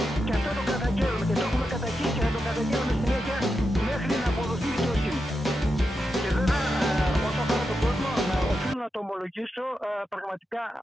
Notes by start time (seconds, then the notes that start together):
0.00 D2 D3 A3 D4
0.16 A1 D3 A3, kick, open hi-hat
0.33 C2 C3 G3 C4, kick, open hi-hat
0.50 C2 C3 G3 C4, open hi-hat
0.67 G1 C3 G3, snare, open hi-hat
0.84 C3 G3, kick, open hi-hat
1.01 A1 A2 E3 A3, kick, open hi-hat
1.18 A1 A2 E3, open hi-hat
1.36 A1 A2 E3 A3, snare, open hi-hat
1.52 E1 E2 B2 E3, kick, open hi-hat
1.69 E1 E2 B2, open hi-hat
1.86 E1 E2 B2 E3, open hi-hat
2.04 D2 E2 B2, snare, open hi-hat
2.21 D2 D3 A3 D4, kick, open hi-hat
2.38 D2 D3 A3 D4, open hi-hat
2.55 D2 D3 A3, open hi-hat
2.72 D2 D3 A3 D4, snare, open hi-hat
2.90 A1 D3 A3, kick, open hi-hat
3.07 C2 C3 G3 C4, kick, open hi-hat
3.23 C2 C3 G3 C4, open hi-hat
3.40 A2 C3 G3, snare, open hi-hat
3.58 C3 G3, kick, open hi-hat
3.75 A1 A2 E3 A3, kick, open hi-hat
3.91 A1 A2 E3, open hi-hat
4.08 F#1 A2 E3 A3, snare, open hi-hat
4.26 E1 E2 B2 E3, kick, open hi-hat
4.43 E1 E2 B2, open hi-hat
4.60 E1 E2 B2 E3, open hi-hat
4.76 E2 B2, snare, open hi-hat
4.94 D2 D3 A3 D4, kick, open hi-hat
5.11 D2 D3 A3 D4, open hi-hat
5.28 D2 D3 A3, open hi-hat
5.45 D2 D3 A3 D4, snare, open hi-hat
5.62 D2 D3 A3, kick, open hi-hat
5.78 C2 C3 G3 C4, kick, open hi-hat
5.96 A#1 C3 G3 C4, open hi-hat
6.13 B1 B2 F#3 B3, snare, open hi-hat
6.30 B2 F#3, kick, open hi-hat
6.47 D2 D3 A3 D4, kick, crash
6.65 D2 D3 A3 D4
6.81 D2 D3 A3 D4, snare, open hi-hat
6.98 D2 D3 A3 D4, kick
7.07 kick
7.15 D2 D3 A3 D4, kick, open hi-hat
7.32 D2 D3 A3 D4
7.48 D2 D3 A3 D4, snare, open hi-hat
7.66 A1 D3 A3 D4
7.82 G1 G2 D3 G3, kick, open hi-hat
8.00 G1 G2 D3 G3
8.16 G1 G2 D3 G3, snare, open hi-hat
8.33 G1 G2 D3 G3, kick
8.42 kick
8.50 G1 G2 D3 G3, kick, open hi-hat
8.67 G1 G2 D3 G3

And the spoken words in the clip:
Και αυτό το καταγγέλουμε και το έχουμε καταγγείλει και θα το καταγγέλουμε συνέχεια μέχρι να αποδοθεί δικαιοσύνη. Και βέβαια, ε, όσο αφορά τον κόσμο, να οφείλω να το ομολογήσω ε, πραγματικά